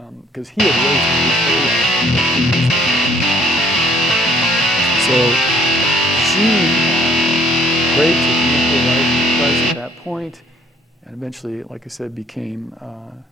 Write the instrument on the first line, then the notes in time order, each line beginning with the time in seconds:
distorted electric guitar
0.60 E2 B2 E3
0.77 G2 D3 G3
0.94 E2 B2 E3
1.30 A2 E3 A3
1.47 E2 B2 E3
1.65 A#2 F3 A#3
1.83 B2 F#3 B3
2.01 E2 B2
2.17 E2 B2 E3
2.35 E2 B2
2.53 E2 B2
2.70 F2 C3 F3
2.86 E2 B2 E3
3.06 E2 B2
3.22 G2 D3 G3
3.41 E2 B2 E3
3.58 G2 D3 G3
3.75 E2 B2 E3
4.10 A2 E3 A3
4.26 E2 B2 E3
4.43 A#2 F3 A#3
4.61 B2 F#3 B3
4.78 F2 C3 F3
4.95 E2 B2 E3
5.13 D3 A3 D4
5.30 C3 G3 C4
5.48 E2 B2 E3
5.83 G2 D3 G3
6.15 E2 B2
6.20 E3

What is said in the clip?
because um, he had wasted his whole life until two weeks before he died. So she uh, prayed to commit her life to Christ at that point and eventually, like I said, became uh,